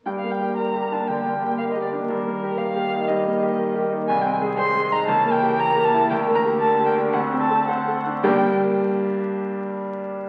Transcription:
<<
  \new Staff \with { instrumentName = "Violin" } { \time 4/4 \key g \minor \tempo 4 = 117 g''16 f''16 g''8 \tuplet 3/2 { bes''4 a''8 } g''4 f''16 ees''16 d''8 | bes'4 f''4 ees''4. r8 | aes''16 g''16 aes''8 \tuplet 3/2 { c'''4 bes''8 } a''8 g''8 ais''8 a''8 | g''8 bes''8 a''8 g''8 fis''8 a''8 fis''4 |
g''8 r2. r8 | }
  \new Staff \with { instrumentName = "Grand piano" } { \time 4/4 \key g \minor \tuplet 3/2 { g,8 bes8 g'8 bes'8 g'8 d'8 d8 bes8 g'8 bes'8 g'8 d'8 } | \tuplet 3/2 { g,8 bes8 g'8 bes'8 g'8 ees'8 g,8 bes8 g'8 bes'8 g'8 ees'8 } | \tuplet 3/2 { c,8 c'8 aes'8 c''8 aes'8 ees'8 cis,8 ais8 g'8 ais'8 g'8 e'8 } | \tuplet 3/2 { d,8 bes8 g'8 bes'8 g'8 d'8 d,8 c'8 a'8 c''8 a'8 d'8 } |
<g, g bes d' g' d''>8 r2. r8 | }
  \new Staff \with { instrumentName = "Viola" } { \time 4/4 \key g \minor bes1~ | bes1 | aes2 ais2~ | ais2 c'4. r8 |
bes8 r2. r8 | }
  \new Staff \with { instrumentName = "Cello" } { \clef bass \time 4/4 \key g \minor d1 | ees1~ | ees2 e2 | d2.~ d8 r8 |
d8 r2. r8 | }
>>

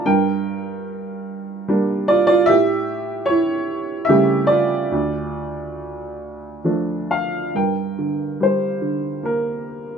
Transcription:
<<
  \new Staff \with { instrumentName = "Upright piano" } { \time 3/4 \key d \minor \tempo 4 = 73 << { g''4 r4. d''16 d''16 | e''4 cis''4 e''8 d''8~ | d''2 r8 f''8 | \key g \minor g''4 c''4 bes'4 | } \\ { bes'4 r4. f'16 f'16 | g'4 e'4 g'8 f'8~ | f'2 r4 | bes'4. r4. | } >> }
  \new Staff \with { instrumentName = "Upright piano" } { \clef bass \time 3/4 \key d \minor g,2 <g bes d'>4 | a,2 <cis g a>4 | d,2 <f a d'>4 | \key g \minor g,8 d8 g8 d8 bes4 | }
>>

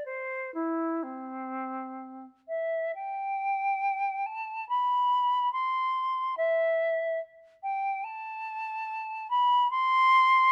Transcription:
\new Staff \with { instrumentName = "Flute" } { \time 3/4 \key c \major \tempo 4 = 71 c''8 e'8 c'4. e''8 | g''4. a''8 b''4 | c'''4 e''4 r8 g''8 | a''4. b''8 c'''4 | }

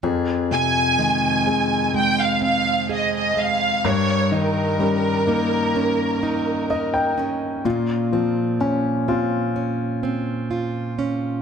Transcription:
<<
  \new Staff \with { instrumentName = "Violin section" } { \time 4/4 \key f \minor \tempo 4 = 63 r8 aes''4. g''16 f''16 f''8 ees''16 ees''16 f''8 | des''8 bes'2. r8 | r1 | }
  \new Staff \with { instrumentName = "Steel-string acoustic guitar" } { \time 4/4 \key f \minor <f, aes'>8 c'8 aes8 c'8 aes8 c'8 aes'8 aes8 | <g bes'>8 ees'8 des'8 ees'8 des'8 ees'8 bes'8 des'8 | <bes, f'>8 c'8 des'8 c'8 des'8 c'8 f'8 des'8 | }
  \new Staff \with { instrumentName = "Grand piano" } { \time 4/4 \key f \minor r1 | r2. ees''16 g''8. | r1 | }
  \new Staff \with { instrumentName = "Grand piano" } { \clef bass \time 4/4 \key f \minor f,8 c8 ees8 aes2 r8 | g,8 ees8 g8 bes2 r8 | bes,8 f8 des'8 f'2 r8 | }
>>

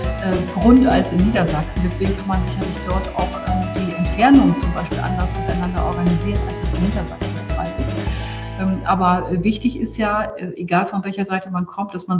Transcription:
<<
  \new Staff \with { instrumentName = "Clean electric guitar" } { \time 4/4 \key a \major \tempo 4 = 209 e''8.~ e''32 e''32 cis''8 b'2 r8 | r1 | r4. b'4 r8 d''8 e''8 | fis''8 e''4 e''4 d''4 b'8 |
cis''8 b'8 a'8 fis'8 g'8 g'4 a'8 | gis'2. r4 | r4. b'8 e''4. r8 | a''1~ |
a''1 | }
  \new Staff \with { instrumentName = "Steel-string acoustic guitar" } { \clef bass \time 4/4 \key a \major <a, e g cis' e'>8 <g cis' e'>8 <e g cis' e'>8 <g cis' e'>8 <a, e g cis' e'>8 <g cis' e'>8 <e g cis' e'>8 <g cis' e'>8 | <e, b, e gis d' e'>8 <e gis d' e'>8 <e gis d' e'>8 <e gis d' e'>8 <e, b, e gis d' e'>8 <e gis d' e'>8 <e gis d' e'>8 <e gis d' e'>8 | <e, b, e gis d' e'>8 <e gis d' e'>8 <e gis d' e'>8 <e gis d' e'>8 <e, b, e gis d' e'>8 <e gis d' e'>8 <e gis d' e'>8 <e gis d' e'>8 | <e, b, e gis d' e'>8 <e gis d' e'>8 <e gis d' e'>8 <e gis d' e'>8 <e, b, e gis d' e'>8 <e gis d' e'>8 <e gis d' e'>8 <e gis d' e'>8 |
<a, e g cis' e'>8 <g cis' e'>8 <e g cis' e'>8 <g cis' e'>8 <a, e g cis' e'>8 <g cis' e'>8 <e g cis' e'>8 <g cis' e'>8 | <e, b, e gis d' e'>8 <e gis d' e'>8 <e gis d' e'>8 <e gis d' e'>8 <e, b, e gis d' e'>8 <e gis d' e'>8 <e gis d' e'>8 <e gis d' e'>8 | <e, b, e gis d' e'>8 <e gis d' e'>8 <e gis d' e'>8 <e gis d' e'>8 <e, b, e gis d' e'>8 <e gis d' e'>8 <e gis d' e'>8 <e gis d' e'>8 | <a, e g cis' e'>1~ |
<a, e g cis' e'>1 | }
  \new Staff \with { instrumentName = "Upright bass" } { \clef bass \time 4/4 \key a \major a,4 e,4 cis,4 a,,4 | e,,4 fis,,4 gis,,4 a,,8 r8 | b,,4 cis,4 d,8 r8 e,4 | gis,4 fis,4 e,8 r8 d,4 |
cis,4 b,,4 a,,4 g,,4 | e,,4 gis,,4 a,,4 b,,4 | e,4 gis,4 fis,4 gis,4 | a,,1~ |
a,,1 | }
  \new DrumStaff \with { instrumentName = "Drums" } \drummode { \time 4/4 <bd cymr>8 cymr8 <cymr sn>8 <cymr sn>8 <bd cymr sn>8 cymr8 <bd cymr sn>8 cymr8 | <bd cymr>8 cymr8 <cymr sn>8 cymr8 <bd cymr sn>8 cymr8 <bd cymr sn>8 cymr8 | <bd cymr>8 <cymr sn>8 <cymr sn>8 <cymr sn>8 <bd cymr sn>8 cymr8 <bd cymr sn>8 cymr8 | <bd cymr>8 <cymr sn>8 <cymr sn>8 cymr8 <bd cymr>8 cymr8 <bd cymr sn>8 cymr8 |
<bd cymr>8 <cymr sn>8 <cymr sn>8 <cymr sn>8 <bd cymr sn>8 cymr8 <bd cymr sn>8 cymr8 | <bd cymr>8 cymr8 <cymr sn>8 cymr8 <bd cymr sn>8 cymr8 \tuplet 3/2 { <bd sn>8 sn8 sn8 } | <hh bd>8 hh8 <hh sn>8 <hh sn>8 <hh bd sn>8 <hh sn>8 \tuplet 3/2 { <bd sn>8 sn8 sn8 } | <cymc bd>4 r4 r4 r4 |
r4 r4 r4 r4 | }
>>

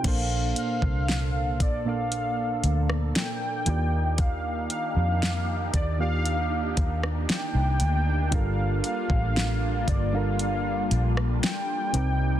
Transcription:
<<
  \new Staff \with { instrumentName = "Soft synth lead" } { \time 4/4 \key bes \major \tempo 4 = 58 f''8 f''4 d''16 f''4 r16 g''4 | f''8 f''4 d''16 f''4 r16 g''4 | f''8 f''4 d''16 f''4 r16 g''4 | }
  \new Staff \with { instrumentName = "Synth keys" } { \time 4/4 \key bes \major <bes, bes d' a' c''>4~ <bes, bes d' a' c''>16 r8 <bes, bes d' a' d''>4~ <bes, bes d' a' d''>16 r8 <ees bes f' g' d''>8~ | <ees bes f' g' d''>4 r8. <ees bes f' g' d''>4. r8. | <g d' f' a' bes'>4~ <g d' f' a' bes'>16 r8 <g d' f' a' bes'>4~ <g d' f' a' bes'>16 r8 <c c' ees' bes' d''>8 | }
  \new Staff \with { instrumentName = "Analog synth pad" } { \time 4/4 \key bes \major << { <d' a'>2.~ <d' a'>8 <ees' g'>8~ | <ees' g'>1 | <g bes>2.~ <g bes>8 <c ees'>8 | } \\ { bes1~ | bes1 | f'2.~ f'8 bes8 | } >> }
  \new Staff \with { instrumentName = "Fingered electric bass" } { \clef bass \time 4/4 \key bes \major bes,,8 r16 c,8. bes,,4 d,8 r8 ees,8~ | ees,8 r16 f,8. ees,4 ees,8 r16 c,16 d,8 | g,,8 r16 a,,8. g,,4 bes,,8 r8 c,8 | }
  \new DrumStaff \with { instrumentName = "Drums" } \drummode { \time 4/4 <cymc hh bd>8 hh16 bd16 sn8 <hh bd>8 hh8 hh16 ss16 <hh sn>8 hh8 | <hh bd>8 hh8 sn8 <hh bd>8 hh8 <hh bd>16 ss16 <hh sn>8 hh8 | <hh bd>8 hh16 bd16 sn8 <hh bd>8 hh8 hh16 ss16 <hh sn>8 hh8 | }
>>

